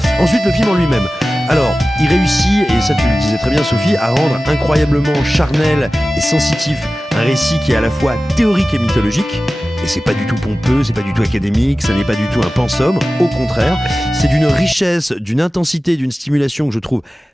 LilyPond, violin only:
\new Staff \with { instrumentName = "Violin" } { \time 5/4 \key e \minor \tempo 4 = 102 e''4. d''8 fis''8 e''8 g''4. fis''8 | e''1 r4 | e''4. d''8 d''4 c''4 d''4 | b'2. r2 |
d''4. e''8 e''4 fis''4 e''4 | }